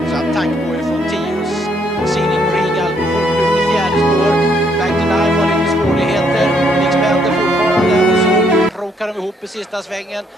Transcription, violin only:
X:1
M:3/4
L:1/16
Q:1/4=62
K:E
V:1 name="Violin"
e d c d e f g2 a4 | b4 g4 e4 | c6 ^e2 f3 =e |]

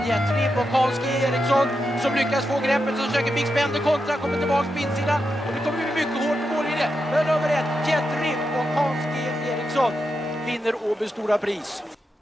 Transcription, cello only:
X:1
M:3/4
L:1/8
Q:1/4=50
K:Ebm
V:1 name="Cello" clef=bass
A,, B,, C, B,, =A,, =A, | B,, A,, G,, A,, B,, B, | E,6 |]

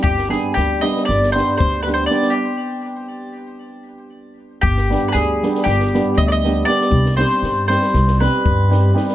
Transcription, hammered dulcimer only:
X:1
M:9/8
L:1/8
Q:3/8=79
K:none
V:1 name="Hammered dulcimer"
z [G,B,DG] z [G,B,DG] z [G,B,DG] z [G,B,DG] [G,B,DG] | z8 z | z [G,B,DG] z [G,B,DG] z [G,B,DG] z [G,B,DG] [G,B,DG] | z [G,C_EG] z [G,CEG] z [G,CEG] z [G,CEG] [G,CEG] |]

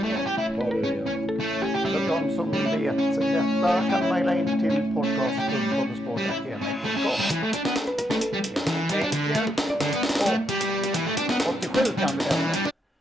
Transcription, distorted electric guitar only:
X:1
M:4/4
L:1/16
Q:"Swing 16ths" 1/4=132
K:Edor
V:1 name="Distorted electric guitar"
A, C G E z3 C z C z2 A,2 C G | G,2 C z3 G, E z2 C z C4 | A, C G E z3 C z C z2 A,2 C G | G,2 C z3 G, E z2 C z A, C z G, |
E, A, D B, z3 A, z G, z2 E,2 G, D | D,2 A, z3 D, B, z2 A, z G,4 | E, A, D B, z3 A, z G, z2 E,2 G, D |]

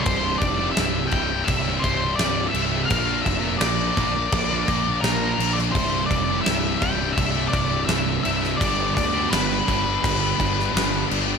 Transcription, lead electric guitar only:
X:1
M:4/4
L:1/16
Q:1/4=84
K:C
V:1 name="Lead electric guitar"
c2 d2 e2 g2 e2 c2 d2 e2 | f2 e2 d8 _B3 d | c2 d2 e2 g2 e2 d2 e2 e2 | d2 d2 B8- B2 z2 |]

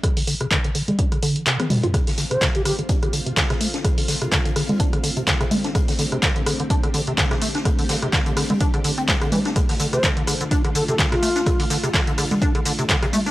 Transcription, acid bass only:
X:1
M:4/4
L:1/16
Q:"Swing 16ths" 1/4=126
K:Dm
V:1 name="Acid bass" clef=bass
D, D, D, C, D, D, D, D, D D, D, F, C, C C, F | D, D, D, C, D, D, D, D, D D, D, C, D, C, A, D | D, D, D, C, D, D, D, D, D D, D, C, D, C, A, D | D, D, D, C, D, D, D, D, D D, D, C, D, C, A, D |
D, D, D, C, D, D, D, D, D D, D, C F, D, E, D | D, D, D, C, D, D, D, D, D D, D, C, D, C, A, D | D, D, D, C, D, D, D, D, D D, D, C, D, C, A, D |]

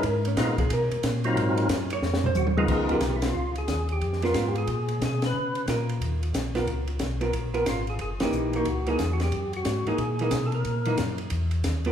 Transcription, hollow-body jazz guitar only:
X:1
M:4/4
L:1/8
Q:"Swing" 1/4=181
K:Dbmix
V:1 name="Hollow-body jazz guitar"
B D F A B4- | B2 z d2 =c2 z | z [CFB]3 z4 | z [CFB]3 z4 |
z2 [FB]3 z2 [CFB] | z3 [CFB] z [CFB] z2 | z [_F,B,E]2 [F,B,E] z [F,B,E] z2 | z3 [_F,B,E] z [F,B,E] z2 |
z [_F,B,E] z4 z [C=FB] |]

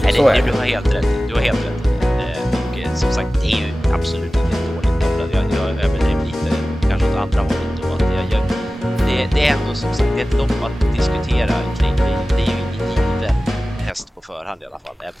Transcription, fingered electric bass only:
X:1
M:4/4
L:1/16
Q:"Swing" 1/4=121
K:D#phr
V:1 name="Fingered electric bass" clef=bass
G,,,2 z G,,,3 B,,,4 A,,,2 =A,,,2 ^A,,,2 | B,,,2 z B,,,3 D,,2 B,,,3 D,, D,,2 E,,2- | E,,2 z E,,3 E,,4 G,,2 C,,2 =D,,2 | D,,2 z D,,3 =G,,4 D,,2 E,,,2 ^E,,,2 |
F,,2 z F,, z2 A,,2 F,,2 D,,2 G,,,2 =A,,,2 | A,,,2 z A,,,3 =D,,2 ^D,,2 D,,2 A,,,2 C,,2 | F,,,2 z F,,,3 A,,,2 F,,,2 A,,,2 G,,,2 =A,,,2 |]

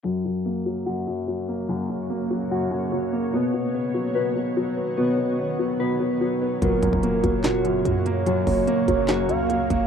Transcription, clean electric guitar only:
X:1
M:4/4
L:1/8
Q:1/4=146
K:F#
V:1 name="Clean electric guitar"
F,4 F4 | F,4 F4 | B,4 B4 | B,4 B4 |
F,4 F4 | F,4 F4 |]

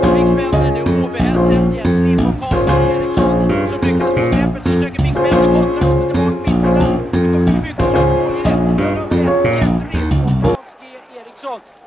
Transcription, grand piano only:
X:1
M:4/4
L:1/16
Q:1/4=91
K:Bbm
V:1 name="Grand piano"
[DFAc]3 [DFAe]4 z [DFAc]2 [Ac] z4 [DFAc] | [DFAc]3 [DFAc]4 z [DFAc]2 [Ac] z4 [DFAc] | [DFAc]3 [DFAc]4 z [DFAc]2 [AB] z4 [DFAc] | [DFAc]3 [DFAe]4 z [DFAd]2 [Ae] z4 [DFAB] |]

